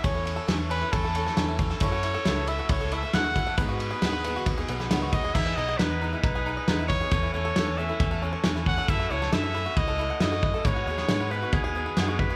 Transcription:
<<
  \new Staff \with { instrumentName = "Glockenspiel" } { \time 4/4 \key e \major \tempo 4 = 136 cis'''4 r8 b''8 a''4. r8 | cis'''4. e'''8 cis'''8 e'''8 fis'''4 | b''2. r8 dis''''8 | e''''8 dis''''8 b'''4 b'''4. cis''''8~ |
cis''''8 cis''''4 e''''4 r4 fis''''8 | e''''8 cis''''8 e''''4 dis''''4 dis''''4 | cis''''4. b'''8 gis'''4. b'''8 | }
  \new Staff \with { instrumentName = "Trumpet" } { \time 4/4 \key e \major cis''4 r8 b'8 a'4. r8 | cis''4. e''8 cis''8 e''8 fis''4 | b'2. r8 dis''8 | e''8 dis''8 b'4 b'4. cis''8~ |
cis''8 cis''4 e''4 r4 fis''8 | e''8 cis''8 e''4 dis''4 dis''4 | cis''4. b'8 gis'4. b'8 | }
  \new Staff \with { instrumentName = "Five-string banjo" } { \time 4/4 \key e \major cis'16 e'16 cis'16 a'16 cis'16 cis''16 cis'16 e'16 cis'16 a'16 cis'16 cis''16 cis'16 e'16 cis'16 a'16 | e'16 fis'16 e'16 a'16 e'16 e''16 e'16 fis'16 e'16 a'16 e'16 e''16 e'16 fis'16 e'16 a'16 | b16 fis'16 b16 gis'16 b16 b'16 b16 fis'16 b16 gis'16 b16 b'16 b16 fis'16 b16 gis'16 | dis'16 e'16 dis'16 gis'16 dis'16 dis''16 dis'16 e'16 dis'16 gis'16 dis'16 dis''16 dis'16 e'16 dis'16 gis'16 |
cis'16 e'16 cis'16 a'16 cis'16 cis''16 cis'16 e'16 cis'16 a'16 cis'16 cis''16 cis'16 e'16 cis'16 a'16 | e'16 fis'16 e'16 a'16 e'16 e''16 e'16 fis'16 e'16 a'16 e'16 fis''16 e'16 fis'16 e'16 a'16 | b16 fis'16 b16 gis'16 b16 b'16 b16 fis'16 b16 gis'16 b16 b'16 b16 fis'16 b16 gis'16 | }
  \new Staff \with { instrumentName = "Steel-string acoustic guitar" } { \time 4/4 \key e \major <e a cis' a'>16 <a cis' a'>8 <a cis' a'>16 <e a cis' a'>8 <e a cis' a'>16 <a cis' a'>8 <a cis' a'>16 <e a cis' a'>16 <a cis' a'>16 <e a cis' a'>8 <e a cis' a'>8 | <fis, cis e a cis' a'>16 <e a cis' a'>8 <e a cis' a'>16 <fis, cis e a cis' a'>8 <e a cis' a'>16 <e a cis' a'>8 <e a cis' a'>16 <e a cis' a'>16 <e a cis' a'>16 <fis, cis e a cis' a'>8 <e a cis' a'>16 <e a cis' a'>16 | <gis, dis fis b dis' gis'>16 <fis b dis' gis'>8 <fis b dis' gis'>16 <gis, dis fis b dis' gis'>8 <fis b dis' gis'>16 <fis b dis' gis'>8 <fis b dis' gis'>16 <fis b dis' gis'>16 <fis b dis' gis'>16 <gis, dis fis b dis' gis'>8 <fis b dis' gis'>8 | <e b dis' gis'>8 <e b dis' gis'>8 <e b dis' gis'>8 <e b dis' gis'>16 <b dis' gis'>8 <b dis' gis'>16 <e b dis' gis'>8 <e b dis' gis'>16 <b dis' gis'>8 <b dis' gis'>16 |
<e a cis' a'>8 <e a cis' a'>8 <e a cis' a'>8 <e a cis' a'>16 <a cis' a'>8 <a cis' a'>16 <e a cis' a'>8 <e a cis' a'>16 <a cis' a'>8 <a cis' a'>16 | <fis, cis e a cis' a'>8 <e a cis' a'>8 <fis, cis e a cis' a'>8 <e a cis' a'>16 <e a cis' a'>8 <e a cis' a'>16 <e a cis' a'>8 <fis, cis e a cis' a'>16 <e a cis' a'>8 <e a cis' a'>16 | <gis, dis fis b dis' gis'>8 <fis b dis' gis'>8 <gis, dis fis b dis' gis'>8 <fis b dis' gis'>16 <fis b dis' gis'>8 <fis b dis' gis'>16 <fis b dis' gis'>8 <gis, dis fis b dis' gis'>16 <fis b dis' gis'>8 <fis b dis' gis'>16 | }
  \new Staff \with { instrumentName = "Picked electric bass" } { \clef bass \time 4/4 \key e \major e,4 e,4 e,4 e,4 | fis,4 cis,4 cis,4 dis,4 | gis,4 dis,4 dis,8 b,,8 cis,8 dis,8 | e,8 b,,8 e,4 b,,4 e,4 |
e,8 e,8 e,4 e,4 e,4 | fis,8 cis,8 fis,4 cis,4 fis,4 | gis,8 dis,8 gis,4 dis,4 fis,4 | }
  \new DrumStaff \with { instrumentName = "Drums" } \drummode { \time 4/4 <bd cymr>8 cymr8 <cymr sn>8 cymr8 <bd cymr>8 cymr16 sn16 <cymr sn>8 <bd cymr>16 sn16 | <bd cymr>8 cymr8 <cymr sn>8 cymr8 <bd cymr>8 cymr8 <cymr sn>8 <bd cymr>8 | <bd cymr>8 cymr8 <cymr sn>8 cymr8 <bd cymr>8 cymr16 sn16 <cymr sn>8 <bd cymr>8 | <cymc bd>4 <rb sn>4 <bd rb>4 <rb sn>8 bd8 |
<bd rb>4 <rb sn>4 <bd rb>4 <rb sn>16 sn16 bd8 | <bd rb>8. sn16 <rb sn>4 <bd rb>4 <rb sn>8 bd8 | <bd rb>8. sn16 <rb sn>4 <bd rb>4 <rb sn>8 bd8 | }
>>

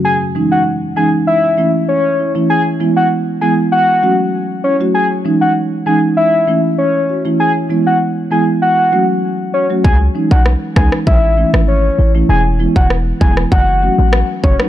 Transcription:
<<
  \new Staff \with { instrumentName = "Soft synth lead" } { \time 4/4 \key cis \minor \tempo 4 = 98 gis''16 r8 fis''16 r8 gis''16 r16 e''8. r16 cis''8. r16 | gis''16 r8 fis''16 r8 gis''16 r16 fis''8. r8. cis''16 r16 | gis''16 r8 fis''16 r8 gis''16 r16 e''8. r16 cis''8. r16 | gis''16 r8 fis''16 r8 gis''16 r16 fis''8. r8. cis''16 r16 |
gis''16 r8 fis''16 r8 gis''16 r16 e''8. r16 cis''8. r16 | gis''16 r8 fis''16 r8 gis''16 r16 fis''8. r8. cis''16 r16 | }
  \new Staff \with { instrumentName = "Marimba" } { \time 4/4 \key cis \minor r8 <e gis cis' dis'>16 r8. <e gis cis' dis'>16 r8. <e a cis' e'>16 r8. <cis' e'>16 <e a cis' e'>16 | r8 <e gis b e'>16 r8. <e gis b e'>16 r8. <fis a cis' fis'>16 r8. <cis' e'>16 <fis a cis' fis'>16 | r8 <e gis cis' dis'>16 r8. <e gis cis' dis'>16 r8. <e a cis' e'>16 r8. <cis' fis'>16 <e a cis' e'>16 | r8 <e gis b e'>16 r8. <e gis b e'>16 r8. <fis a cis' fis'>16 r8. <cis' fis'>16 <fis a cis' fis'>16 |
r8 <e gis cis' dis'>16 r8. <e gis cis' dis'>16 r8. <e a cis' e'>16 r8. <cis' e'>16 <e a cis' e'>16 | r8 <e gis b e'>16 r8. <e gis b e'>16 r8. <fis a cis' fis'>16 r8. <cis' fis'>16 <fis a cis' dis'>16 | }
  \new Staff \with { instrumentName = "808-style bass" } { \clef bass \time 4/4 \key cis \minor r1 | r1 | r1 | r1 |
cis,8 r16 b,,8 r16 cis,16 r16 a,,8. gis,,8. a,,8 | e,,8. e,,8. e,,8 fis,,8. a,,8 r16 fis,,16 r16 | }
  \new DrumStaff \with { instrumentName = "Drums" } \drummode { \time 4/4 r4 r4 r4 r4 | r4 r4 r4 r4 | r4 r4 r4 r4 | r4 r4 r4 r4 |
bd8. bd16 ss8 <bd ss>16 ss16 bd8. ss16 r4 | r8. bd16 ss8 bd16 ss16 bd4 ss8 bd16 ss16 | }
>>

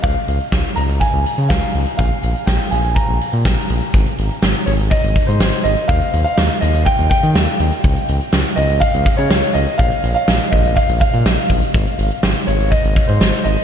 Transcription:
<<
  \new Staff \with { instrumentName = "Grand piano" } { \time 4/4 \key aes \major \tempo 4 = 123 f''4. bes''8 aes''4 f''4 | f''4 g''8 aes''8 bes''4 r4 | r4. des''8 ees''8. c''8. ees''8 | f''8. f''8. ees''8 g''8 g''4 r8 |
r4. ees''8 f''8. des''8. ees''8 | f''8. f''8. ees''8 f''8 f''4 r8 | r4. des''8 ees''8. c''8. ees''8 | }
  \new Staff \with { instrumentName = "Analog synth bass" } { \clef bass \time 4/4 \key aes \major des,16 r16 des,16 r16 des,16 r16 des,16 des,16 r16 des,16 r16 des16 des,16 r16 des,16 r16 | bes,,16 r16 bes,,16 r16 bes,,16 r16 bes,,16 bes,,16 r16 bes,,16 r16 bes,16 bes,,16 r16 bes,,16 r16 | aes,,16 r16 aes,,16 r16 aes,,16 r16 aes,,16 aes,,16 r16 aes,,16 r16 aes,16 aes,,16 r16 aes,,16 r16 | ees,16 r16 ees,16 r16 ees,16 r16 ees,16 ees,16 r16 ees,16 r16 ees16 ees,16 r16 ees,16 r16 |
des,16 r16 des,16 r16 des,16 r16 des,16 des,16 r16 des,16 r16 des16 des,16 r16 des,16 r16 | bes,,16 r16 bes,,16 r16 bes,,16 r16 bes,,16 bes,,16 r16 bes,,16 r16 bes,16 bes,,16 r16 bes,,16 r16 | aes,,16 r16 aes,,16 r16 aes,,16 r16 aes,,16 aes,,16 r16 aes,,16 r16 aes,16 aes,,16 r16 aes,,16 r16 | }
  \new DrumStaff \with { instrumentName = "Drums" } \drummode { \time 4/4 <hh bd>8 hh16 hh16 <bd sn>8 hh16 hh16 <hh bd>8 hh16 hh16 <bd sn>8 hho16 hh16 | <hh bd>8 hh16 hh16 <bd sn>8 hh16 hh16 <hh bd>8 hh16 hh16 <bd sn>8 hh16 hh16 | <hh bd>16 hh16 hh16 hh16 sn16 hh16 hh16 hh16 <hh bd>16 hh16 <hh bd>16 hh16 sn16 hh16 hh16 hh16 | <hh bd>16 hh16 hh16 hh16 sn16 hh16 hh16 hh16 <hh bd>16 hh16 <hh bd>16 hh16 sn16 hh16 hh16 hh16 |
<hh bd>16 hh16 hh16 hh16 sn16 hh16 hh16 hh16 <hh bd>16 hh16 <hh bd>16 hh16 sn16 hh16 hh16 hh16 | <hh bd>16 hh16 hh16 hh16 sn16 hh16 <hho bd>16 hh16 <hh bd>16 hh16 <hh bd>16 hh16 sn16 hh16 <hho bd>16 hh16 | <hh bd>16 hh16 hh16 hh16 sn16 hh16 hh16 hh16 <hh bd>16 hh16 <hh bd>16 hh16 sn16 hh16 hh16 hh16 | }
>>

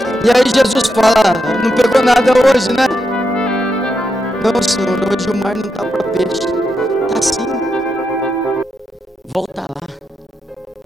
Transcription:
<<
  \new Staff \with { instrumentName = "Flute" } { \time 3/4 \key c \major \tempo 4 = 126 f''8 f''8 f''8 f''8 f''8 f''8 | f''8 f''8 f''8 f''8 g''8 g''8 | f''2 e''4 | d''2~ d''8 r8 |
e''2 g''4~ | g''2. | }
  \new Staff \with { instrumentName = "Oboe" } { \time 3/4 \key c \major a'8 b'8 c''8 d''8 c''4 | b'4 a'4 b'8 r8 | d''8 b'8 a'16 g'8 a'16 g'16 f'8 e'16 | d'2~ d'8 r8 |
g'16 c''16 e''16 c''16 g'16 c''16 e''16 c''16 b'16 r16 f''16 d''16 | g'16 c''16 e''16 c''16 g'16 c''16 e''16 c''16 g'16 r16 e''16 c''16 | }
  \new Staff \with { instrumentName = "French horn" } { \time 3/4 \key c \major a8 a8 a8 a8 a8 a8 | a8 a8 a8 a8 g8 g8 | g2 g4 | g2~ g8 r8 |
e'16 e'16 e'16 e'16 e'16 e'16 e'16 e'16 d'16 r16 d'16 d'16 | e'16 e'16 e'16 e'16 e'16 e'16 e'16 e'16 e'16 r16 e'16 e'16 | }
  \new Staff \with { instrumentName = "Clarinet" } { \time 3/4 \key c \major c'8 c'8 c'8 c'8 c'8 c'8 | d'8 d'8 d'8 d'8 d'8 d'8 | b2 c'4 | b2~ b8 r8 |
c''8 a'8 g'16 f'8 g'16 a'16 g'8 f'16 | e'2~ e'8 g'8 | }
  \new Staff \with { instrumentName = "Bassoon" } { \clef bass \time 3/4 \key c \major f,8 f,8 f,8 f,8 f,8 f,8 | d,8 d,8 d,8 d,8 g,8 g,8 | g,2 c4 | g,2~ g,8 r8 |
c16 c16 c16 c16 c16 c16 c16 c16 b,16 r16 b,16 b,16 | c16 c16 c16 c16 c16 c16 c16 c16 c16 r16 c16 c16 | }
>>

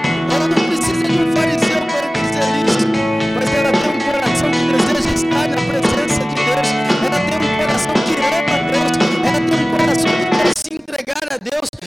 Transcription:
<<
  \new Staff \with { instrumentName = "Clean electric guitar" } { \time 4/4 \key e \mixolydian \tempo 4 = 114 <e, fis'>8 b8 fis'8 e'8 b8 e'8 fis'8 e'8 | <a, a'>8 a8 a'8 cis'8 a8 cis'8 a'8 cis'8 | <e, fis'>8 b8 fis'8 e'8 b8 e'8 fis'8 d8 | <d fis'>8 a8 fis'8 d'8 a8 d'8 e'16 fis'16 d'8 |
<e, fis'>8 b8 fis'8 e'8 b8 e'8 fis'8 d'16 e'16 | }
  \new Staff \with { instrumentName = "Fingered electric bass" } { \clef bass \time 4/4 \key e \mixolydian e,4. b,,8 cis,8 b,,4 r8 | a,,4 cis,8 a,,2 r8 | e,,4. fis,,8 e,,8 b,,4 d,8~ | d,4 d,8 fis,2 r8 |
e,4. b,,8 cis,8 b,,4 r8 | }
  \new DrumStaff \with { instrumentName = "Drums" } \drummode { \time 4/4 <hh bd>8 hh8 <hh sn>8 <hh bd>8 <hh bd>8 <hh bd>8 <hh sn>8 hh8 | <hh bd>8 hh8 <hh sn>8 <hh bd>8 <hh bd>8 <hh bd>8 <hh sn>8 hh8 | <hh bd>8 hh8 <hh sn>8 <hh bd>8 <hh bd>8 <hh bd>8 <hh sn>8 <hh bd>8 | hh8 hh8 <hh sn>8 <hh bd>8 <hh bd>8 <hh bd sn>8 <hh sn>8 hh8 |
<hh bd>8 hh8 <hh sn>8 <hh bd>8 <hh bd>8 <hh bd>8 sn8 sn16 sn16 | }
>>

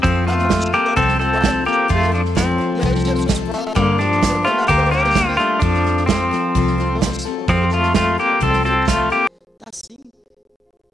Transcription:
<<
  \new Staff \with { instrumentName = "Steel-string acoustic guitar" } { \time 4/4 \key f \mixolydian \tempo 4 = 129 <f c' f' a'>8 <c' f' a'>8 <f c' f' a'>8 <c' f' a'>8 <f c' f' a'>8 <c' f' a'>8 <f c' f' a'>8 <c' f' a'>8 | <f c' f' a'>8 <c' f' a'>8 <f c' f' a'>8 <c' f' a'>8 <f c' f' a'>8 <c' f' a'>8 <f c' f' a'>8 <c' f' a'>8 | <g, d g bes d' g'>8 <g bes d' g'>8 <g bes d' g'>8 <g bes d' g'>8 <g, d g bes d' g'>8 <g bes d' g'>8 <g bes d' g'>8 <g bes d' g'>8 | <f c' f' a'>8 <c' f' a'>8 <f c' f' a'>8 <c' f' a'>8 <f c' f' a'>8 <c' f' a'>8 <f c' f' a'>8 <c' f' a'>8 |
<f c' f' a'>8 <c' f' a'>8 <f c' f' a'>8 <c' f' a'>8 <f c' f' a'>8 <c' f' a'>8 <f c' f' a'>8 <c' f' a'>8 | }
  \new Staff \with { instrumentName = "Pedal steel guitar" } { \time 4/4 \key f \mixolydian <f c'>8 <a f'>4 <bes g'>8 <c' a'>8 <c' a'>4 <bes g'>8 | <a f'>8 <f d'>8 <f c'>2 r4 | <d bes>8 <f d'>4 <a f'>8 <bes g'>8 <bes g'>4 <a f'>8 | <f d'>4 <f c'>2 r4 |
<f c'>8 <a f'>8 <a f'>8 <bes g'>8 <c' a'>8 <c' a'>8 <a f'>8 <bes g'>8 | }
  \new Staff \with { instrumentName = "Fingered electric bass" } { \clef bass \time 4/4 \key f \mixolydian f,2 c,2 | f,2 c,2 | g,2 d,2 | f,2 c,2 |
f,2 c,2 | }
  \new DrumStaff \with { instrumentName = "Drums" } \drummode { \time 4/4 <bd sn>8 sn16 sn16 <hhp bd sn>8 sn8 <bd sn>16 sn16 sn16 sn16 <hhp bd sn>8 sn8 | <bd sn>16 sn16 sn16 sn16 <hhp bd sn>8 sn8 <bd sn>16 sn16 sn16 sn16 <hhp bd sn>8 sn8 | <bd sn>8 sn16 sn16 <hhp bd sn>8 sn8 <bd sn>8 sn16 sn16 <hhp bd sn>8 sn8 | <bd sn>16 sn16 sn16 sn16 <hhp bd sn>8 sn8 <bd sn>16 sn16 sn8 <hhp bd sn>8 sn8 |
<bd sn>8 sn16 sn16 <hhp bd sn>8 sn8 <bd sn>16 sn16 sn8 <hhp bd sn>8 sn8 | }
>>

